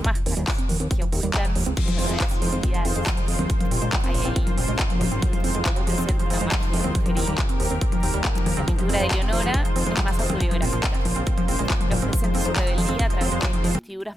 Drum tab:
CC |----------------|x---------------|----------------|----------------|
HH |xxoxxxoxxxoxxxox|xxoxxxoxxxoxxxox|xxoxxxoxxxoxxxox|xxoxxxoxxxoxxxox|
CP |----x-------x---|----x-------x---|----x-------x---|----x-------x---|
CG |----------------|-o----------o--o|-o-------o---oo-|-o----------o--o|
BD |o---o---o---o---|o---o---o---o---|o---o---o---o---|o---o---o---o---|

CC |----------------|----------------|----------------|----------------|
HH |xxoxxxoxxxoxxxox|xxoxxxoxxxoxxxox|xxoxxxoxxxoxxxox|xxoxxxoxxxoxxxox|
CP |----x-------x---|----x-------x---|----x-------x---|----x-------x---|
CG |-o-------o---oo-|-o----------o--o|-o-------o---oo-|-o----------o--o|
BD |o---o---o---o---|o---o---o---o---|o---o---o---o---|o---o---o---o---|